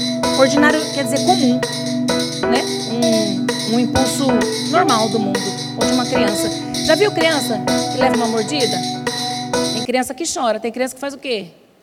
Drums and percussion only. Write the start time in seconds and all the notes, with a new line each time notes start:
0.01 tambourine
0.23 tambourine
0.33 tambourine
0.46 tambourine
0.70 cross-stick, tambourine
0.80 tambourine
0.93 tambourine
1.16 tambourine
1.27 tambourine
1.39 tambourine
1.63 cross-stick, tambourine
1.72 tambourine
1.86 tambourine
2.08 tambourine
2.19 tambourine
2.32 tambourine
2.55 cross-stick, tambourine
2.67 tambourine
2.80 tambourine
3.02 tambourine
3.12 tambourine
3.26 tambourine
3.48 cross-stick, tambourine
3.59 tambourine
3.73 tambourine
3.96 tambourine
4.05 tambourine
4.18 tambourine
4.41 cross-stick, tambourine
4.52 tambourine
4.65 tambourine
4.89 tambourine
4.99 tambourine
5.11 tambourine
5.35 cross-stick, tambourine
5.45 tambourine
5.58 tambourine
5.81 tambourine
5.92 tambourine
6.04 tambourine
6.28 cross-stick, tambourine
6.38 tambourine
6.51 tambourine
6.74 tambourine
6.85 tambourine
6.98 tambourine
7.21 cross-stick, tambourine
7.31 tambourine
7.45 tambourine
7.68 tambourine
7.78 tambourine
7.90 tambourine
8.14 cross-stick, tambourine
8.24 tambourine
8.37 tambourine
8.60 tambourine
8.71 tambourine
8.83 tambourine
9.07 cross-stick, tambourine
9.17 tambourine
9.30 tambourine
9.53 tambourine
9.64 tambourine
9.77 tambourine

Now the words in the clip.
Ordinário quer dizer comum, né? Um, um impulso normal do mundo ou de uma criança. Já viu criança que leva uma mordida? Tem criança que chora, tem criança que faz o quê?